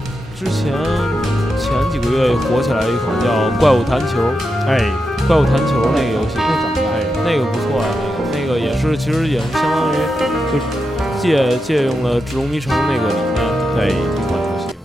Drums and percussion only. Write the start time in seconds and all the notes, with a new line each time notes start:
0.05 ride
0.45 hi-hat pedal, ride
0.85 ride
1.24 snare, hi-hat pedal, ride
1.50 kick, ride
1.64 ride
2.03 hi-hat pedal, ride
2.42 ride
2.81 hi-hat pedal, ride
3.21 ride
3.60 snare, hi-hat pedal, ride
3.87 kick, ride
4.00 ride
4.40 hi-hat pedal, ride
4.79 ride
5.18 hi-hat pedal, ride
5.57 ride
5.83 ride
5.97 hi-hat pedal, ride
6.23 kick, ride
6.35 ride
6.75 hi-hat pedal, ride
7.01 ride
7.14 ride
7.54 hi-hat pedal, ride
7.80 snare, ride
7.92 ride
8.33 hi-hat pedal, ride
8.73 ride
9.13 hi-hat pedal, ride
9.39 snare, ride
9.53 ride
9.93 hi-hat pedal, ride
10.19 ride
10.46 snare
10.59 snare
10.72 hi-hat pedal, ride
10.98 kick, ride
11.37 ride
11.50 hi-hat pedal, ride
11.78 ride
11.91 ride
12.30 hi-hat pedal, ride
12.70 ride
13.10 hi-hat pedal, ride
13.36 kick, ride
13.90 hi-hat pedal, ride
14.16 ride
14.29 ride
14.69 hi-hat pedal, ride